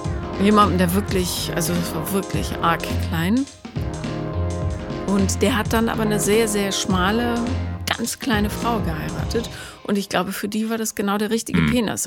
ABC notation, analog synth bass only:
X:1
M:4/4
L:1/16
Q:"Swing 16ths" 1/4=105
K:Fm
V:1 name="Analog synth bass" clef=bass
F,,,2 F,,,2 F,,2 F,,,3 A,,,2 F,,,3 z2 | F,,,2 F,,,2 F,,2 z4 E,,,4 F,,2 | F,,,2 F,,,2 F,,2 F,,,3 A,,,2 F,,,3 z2 | F,,,2 F,,,2 F,,2 z4 B,,,4 F,,,2 |
F,,,2 z12 z2 |]